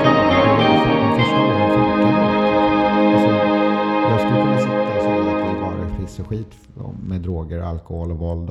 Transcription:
0.00 0.95 D#2 medium
0.00 0.58 D#3 soft
0.00 0.95 D#3 medium
0.00 0.62 G#3 soft
0.00 0.19 G#3 soft
0.00 0.19 C#4 soft
0.00 0.30 D#4 soft
0.00 0.62 G#4 soft
0.00 0.31 D#5 soft
0.04 0.58 C4 medium
0.04 0.29 D#4 medium
0.04 0.31 D#4 soft
0.04 0.31 A#5 soft
0.31 0.59 C#4 soft
0.31 0.87 D#4 soft
0.31 0.57 F4 medium
0.31 0.59 C#5 soft
0.31 0.60 G#5 soft
0.59 1.21 D#3 soft
0.59 0.89 A#3 soft
0.59 0.76 A#3 soft
0.59 0.76 C#4 soft
0.59 0.87 D#4 soft
0.59 1.14 G4 medium
0.59 0.87 D#5 soft
0.59 0.87 G5 soft
0.88 1.18 C#4 soft
0.88 1.38 D#4 soft
0.88 1.21 A#4 soft
0.88 1.18 C#5 soft
0.88 1.19 A#5 soft
1.18 5.45 G#1 soft
1.18 5.91 G#2 soft
1.18 5.45 G#2 soft
1.18 5.45 G#3 soft
1.18 5.45 D#4 soft
1.18 5.45 C5 medium
1.18 5.92 C5 medium
1.18 5.45 G#5 soft
1.25 5.98 G#3 soft
1.32 6.05 C4 soft
1.39 6.12 D#4 soft
1.46 6.19 C5 soft
1.53 6.26 D#5 soft

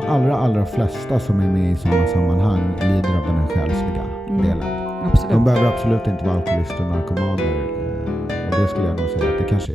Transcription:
0.00 0.92 F3 medium
0.00 0.48 A3 medium
0.00 0.48 D#4 medium
0.00 1.81 F4 soft
0.00 0.48 G4 medium
0.00 1.14 A4 medium
0.00 1.83 A4 soft
0.00 1.83 D#5 soft
0.06 1.84 G5 medium
0.72 1.37 A3 medium
0.72 1.37 D#4 medium
0.72 1.37 G4 medium
0.94 1.84 C3 medium
1.41 1.70 A3 soft
1.41 1.70 D#4 medium
1.41 1.71 G4 medium
1.83 2.75 A#2 medium
1.83 2.51 E3 medium
1.83 3.20 A#3 soft
1.83 2.52 D4 medium
1.83 3.20 E4 soft
1.83 3.21 C5 soft
1.87 3.22 D5 soft
1.87 3.23 A5 medium
1.92 2.80 A#4 medium
2.55 3.20 E3 medium
2.55 3.21 A3 medium
2.55 3.21 D4 medium
2.78 3.68 F2 medium
2.78 3.03 D5 medium
3.04 3.49 C5 medium
3.23 3.66 E3 medium
3.23 3.66 A3 soft
3.23 3.70 A#3 soft
3.23 3.67 D4 medium
3.23 3.70 E4 soft
3.23 3.70 C5 soft
3.23 3.71 D5 soft
3.23 3.71 A5 soft
3.50 4.82 A#4 medium
3.67 4.59 G3 medium
3.67 4.15 A#3 soft
3.67 4.15 F4 medium
3.67 4.58 G4 soft
3.67 4.60 F5 soft
3.72 4.61 A5 medium
4.38 5.04 C4 medium
4.38 5.04 E4 medium
4.38 5.04 A#4 medium
4.59 5.51 F#3 medium
4.59 5.50 F#4 medium
4.59 5.52 C5 soft
4.59 5.52 E5 medium
4.64 5.53 A#5 medium
4.86 5.07 C6 soft
5.07 5.37 C4 medium
5.07 5.37 E4 medium
5.07 5.38 A#4 medium
5.07 5.29 G#5 medium
5.31 5.52 F#5 soft
5.52 6.43 F3 medium
5.52 6.19 A3 medium
5.52 6.19 E4 medium
5.52 6.19 G4 medium
5.52 7.33 A4 soft
5.52 6.46 C5 medium
5.52 7.34 E5 soft
5.57 7.35 G5 soft
6.24 6.88 A3 medium
6.24 6.89 E4 medium
6.24 6.89 G4 medium
6.46 7.35 C3 medium
6.46 6.53 E5 medium
6.70 7.16 D5 medium
6.93 7.34 A3 soft
6.93 7.34 E4 medium
6.93 7.35 G4 medium
7.17 7.38 C5 medium
7.34 8.27 E3 medium
7.34 7.83 G#3 medium
7.34 9.16 E4 soft
7.34 9.17 G#4 soft
7.34 8.29 B4 medium
7.38 7.83 D4 soft
7.38 9.18 D4 soft
7.38 7.84 F#4 medium
7.38 9.19 F#5 soft
8.06 8.71 G#3 medium
8.06 8.71 D4 medium
8.06 8.72 F#4 medium
8.29 9.19 B2 medium
8.29 8.51 D5 medium
8.52 8.97 C#5 medium
8.75 9.17 G#3 medium
8.75 9.17 D4 medium
8.75 9.17 F#4 medium
8.98 9.21 B4 medium
9.19 9.65 D#3 medium
9.19 9.65 C4 medium
9.19 9.65 D#4 soft
9.19 9.65 F4 medium
9.19 9.65 G4 medium
9.19 9.65 G4 soft
9.19 9.65 G4 medium
9.23 9.65 C5 soft
9.23 9.65 F5 medium

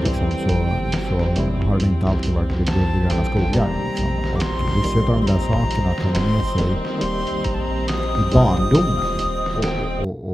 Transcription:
0.00 0.05 E3 medium
0.00 0.07 G3 medium
0.00 0.09 C4 medium
0.00 3.53 C4 medium
0.00 3.13 A4 medium
0.05 0.28 C2 medium
0.05 1.31 E3 medium
0.05 1.33 G3 medium
0.05 1.77 G5 medium
0.05 closed hi-hat medium
0.09 1.34 C4 medium
0.09 1.35 G4 medium
0.31 closed hi-hat soft
0.49 1.33 G1 medium
0.49 kick loud
0.49 closed hi-hat medium
0.92 snare loud
0.92 closed hi-hat medium
1.19 snare soft
1.36 1.81 G1 loud
1.36 1.76 E3 medium
1.36 1.77 G3 medium
1.36 1.78 C4 medium
1.36 1.78 E4 medium
1.36 closed hi-hat medium
1.62 kick loud
1.80 2.02 E2 medium
1.80 closed hi-hat medium
2.05 2.21 C2 loud
2.05 snare soft
2.23 2.92 C2 medium
2.23 closed hi-hat medium
2.50 snare soft
2.67 3.12 A5 loud
2.67 snare loud
2.67 closed hi-hat medium
2.92 3.08 A#1 medium
3.10 3.49 A#1 medium
3.10 3.49 E3 medium
3.10 3.50 G3 medium
3.10 3.50 C4 medium
3.10 3.51 A4 medium
3.10 3.55 G5 medium
3.10 snare medium
3.10 closed hi-hat medium
3.37 snare soft
3.51 3.76 D#1 medium
3.51 4.79 D#3 medium
3.51 4.80 G3 medium
3.51 10.04 C4 medium
3.51 10.04 D#5 medium
3.51 4.37 A#5 loud
3.51 kick loud
3.51 closed hi-hat medium
3.56 4.81 A#3 medium
3.56 4.82 G4 loud
3.97 4.81 A#1 medium
3.97 closed hi-hat medium
4.24 snare soft
4.36 4.42 D6 medium
4.40 5.21 C6 loud
4.40 snare loud
4.40 closed hi-hat medium
4.68 snare medium
4.84 5.92 A#1 loud
4.84 5.24 D#3 medium
4.84 5.25 G3 medium
4.84 5.25 A#3 medium
4.84 5.26 F4 medium
4.84 closed hi-hat medium
5.22 5.28 C6 medium
5.26 6.13 A#5 loud
5.26 closed hi-hat medium
5.53 kick medium
5.71 closed hi-hat medium
5.98 snare medium
6.13 6.37 D#1 loud
6.13 6.73 C6 loud
6.13 snare loud
6.13 closed hi-hat medium
6.40 kick medium
6.58 6.81 D#1 medium
6.58 6.97 D#3 medium
6.58 6.98 G3 medium
6.58 6.98 A#3 medium
6.58 6.99 A#4 medium
6.58 snare soft
6.58 closed hi-hat medium
6.85 snare soft
6.99 7.24 D#1 loud
6.99 8.26 D#3 medium
6.99 8.27 G3 medium
6.99 7.46 C6 loud
6.99 closed hi-hat medium
7.03 8.29 A#3 medium
7.03 8.30 G4 loud
7.27 closed hi-hat soft
7.44 8.28 A#1 medium
7.44 7.56 A#5 medium
7.44 kick loud
7.44 closed hi-hat medium
7.54 7.62 A5 medium
7.61 7.89 A#5 loud
7.88 9.61 D#6 loud
7.88 snare loud
7.88 closed hi-hat medium
8.15 snare soft
8.31 8.77 A#1 medium
8.31 8.72 D#3 medium
8.31 8.72 G3 medium
8.31 8.73 A#3 medium
8.31 8.73 F4 loud
8.31 closed hi-hat medium
8.57 kick medium
8.75 8.98 G1 medium
8.75 closed hi-hat medium
9.01 9.17 D#1 loud
9.01 snare soft
9.19 10.04 D#1 medium
9.19 closed hi-hat medium
9.46 snare soft
9.62 10.03 G5 medium
9.62 snare loud
9.62 closed hi-hat medium

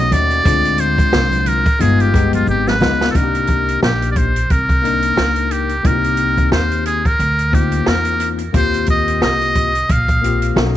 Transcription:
0.00 0.14 D#5 loud
0.10 0.44 D#2 loud
0.10 0.41 A3 medium
0.10 0.41 C#4 medium
0.10 0.42 D#4 medium
0.10 0.42 F#4 medium
0.10 0.82 D5 loud
0.10 closed hi-hat medium
0.10 low conga medium
0.10 shaker medium
0.30 closed hi-hat soft
0.30 shaker soft
0.44 0.96 D2 loud
0.44 1.62 G#3 medium
0.44 1.63 C4 medium
0.44 1.63 D4 medium
0.44 1.64 F4 medium
0.44 kick loud
0.44 closed hi-hat loud
0.44 shaker medium
0.65 closed hi-hat medium
0.65 shaker soft
0.78 1.49 C5 loud
0.78 closed hi-hat medium
0.78 shaker soft
0.98 muted upright bass stroke medium
0.98 kick medium
0.98 closed hi-hat soft
0.98 shaker soft
1.12 1.63 C2 medium
1.12 snare loud
1.12 low conga medium
1.12 shaker medium
1.31 closed hi-hat medium
1.31 high conga medium
1.31 shaker medium
1.46 1.82 A#4 medium
1.46 closed hi-hat medium
1.46 high conga soft
1.46 low conga medium
1.46 shaker soft
1.66 muted upright bass stroke soft
1.66 kick loud
1.66 closed hi-hat medium
1.66 shaker soft
1.79 2.44 G1 loud
1.79 2.09 G#3 medium
1.79 2.09 B3 medium
1.79 2.10 D#4 medium
1.79 2.11 F4 medium
1.79 2.02 G#4 medium
1.79 closed hi-hat medium
1.79 shaker medium
2.00 2.34 G4 medium
2.00 closed hi-hat soft
2.00 shaker soft
2.12 2.72 G#3 medium
2.12 2.73 B3 medium
2.12 2.73 D#4 medium
2.12 2.74 G4 medium
2.12 kick medium
2.12 closed hi-hat medium
2.12 shaker soft
2.33 2.47 F4 medium
2.33 closed hi-hat medium
2.33 high conga medium
2.33 shaker soft
2.47 2.79 G#1 medium
2.47 2.70 G4 medium
2.47 shaker medium
2.67 3.10 B4 medium
2.67 snare medium
2.67 high conga medium
2.67 shaker soft
2.80 3.13 C#2 loud
2.80 3.10 G#3 medium
2.80 3.11 B3 medium
2.80 3.11 D#4 medium
2.80 3.12 F4 medium
2.80 snare medium
2.80 low conga medium
2.80 shaker medium
3.00 snare loud
3.00 shaker soft
3.11 4.32 A#3 medium
3.11 4.32 D4 medium
3.11 3.17 A4 medium
3.15 3.79 C2 medium
3.15 4.33 D#4 medium
3.15 3.23 F#4 medium
3.15 3.82 A#4 medium
3.15 kick loud
3.15 closed hi-hat medium
3.23 4.37 G4 medium
3.35 closed hi-hat medium
3.47 kick medium
3.47 closed hi-hat medium
3.68 closed hi-hat soft
3.82 4.47 A#1 medium
3.82 4.08 G4 medium
3.82 snare loud
4.02 closed hi-hat soft
4.11 4.19 D5 medium
4.16 4.53 C5 medium
4.16 kick medium
4.16 closed hi-hat medium
4.36 closed hi-hat medium
4.50 5.14 C2 medium
4.50 5.53 A#4 medium
4.50 kick medium
4.50 closed hi-hat medium
4.69 kick medium
4.69 closed hi-hat soft
4.82 5.71 A#3 medium
4.82 5.72 D4 medium
4.82 5.72 D#4 medium
4.82 5.73 A#4 medium
4.82 closed hi-hat medium
5.03 closed hi-hat medium
5.17 5.81 C#2 medium
5.17 snare loud
5.36 closed hi-hat soft
5.51 5.88 G4 medium
5.51 closed hi-hat medium
5.69 closed hi-hat soft
5.83 6.49 C2 medium
5.83 7.01 A#3 medium
5.83 7.02 C4 medium
5.83 7.02 D#4 medium
5.83 5.93 F4 medium
5.83 6.52 A#4 loud
5.83 kick loud
5.83 closed hi-hat medium
5.93 7.06 G4 medium
6.04 closed hi-hat medium
6.17 closed hi-hat medium
6.38 kick medium
6.38 closed hi-hat soft
6.52 7.16 D#2 medium
6.52 6.84 C5 medium
6.52 snare loud
6.72 closed hi-hat soft
6.86 7.08 G#4 medium
6.86 closed hi-hat medium
7.05 7.56 A#4 medium
7.05 kick medium
7.05 closed hi-hat medium
7.19 7.83 D2 medium
7.19 closed hi-hat medium
7.39 closed hi-hat soft
7.52 8.41 A#3 medium
7.52 8.42 C4 medium
7.52 8.42 D#4 medium
7.52 8.43 F4 medium
7.52 7.90 G4 medium
7.52 kick medium
7.52 closed hi-hat medium
7.72 closed hi-hat medium
7.86 8.51 E2 medium
7.86 8.29 A#4 medium
7.86 snare loud
8.05 closed hi-hat medium
8.20 closed hi-hat medium
8.39 closed hi-hat soft
8.53 9.18 D#2 medium
8.53 9.71 A#3 medium
8.53 9.71 C4 medium
8.53 9.72 F4 medium
8.53 9.72 G4 medium
8.53 8.87 C5 loud
8.53 kick loud
8.53 closed hi-hat medium
8.74 closed hi-hat medium
8.86 9.20 D#5 medium
8.86 kick medium
8.86 closed hi-hat medium
9.08 closed hi-hat soft
9.21 9.86 C2 medium
9.21 9.93 D#5 loud
9.21 snare loud
9.41 closed hi-hat soft
9.55 kick medium
9.55 closed hi-hat medium
9.75 closed hi-hat medium
9.89 10.53 A#1 medium
9.89 10.58 F5 medium
9.89 kick medium
9.89 closed hi-hat medium
10.08 kick medium
10.08 closed hi-hat soft
10.22 10.56 A#3 medium
10.22 10.57 C4 medium
10.22 10.57 F4 medium
10.22 10.58 G4 medium
10.22 closed hi-hat medium
10.42 closed hi-hat medium
10.55 10.76 B1 loud
10.55 10.76 A3 medium
10.55 10.76 C#4 medium
10.55 10.76 D#4 medium
10.55 10.76 F#4 medium
10.55 snare loud

